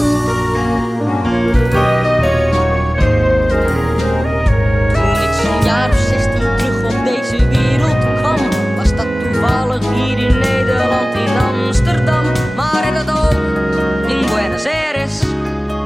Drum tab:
HH |------------------|x-----x-----x-----|x-----x-----x-----|x-----x-----x-----|
SD |------------------|------------o-----|------------o-----|------------o-----|
BD |------------------|o-----------------|o-----------------|o-----------------|

HH |x-----x-----x-----|x-----x-----x-----|x-----x-----x-----|x-----x-----x-----|
SD |------------o-----|------------o-----|------------o-----|------------o-----|
BD |o-----------------|o-----------------|o-----------------|o-----------------|

HH |x-----x-----x-----|x-----x-----x-----|
SD |------------o--o-o|------------o-----|
BD |o-----------------|o-----------------|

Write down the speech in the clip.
Toen ik zo'n jaar of 16 terug op deze wereld kwam, was dat toevallig hier in Nederland, in Amsterdam. Maar had dat ook in Buenos Aires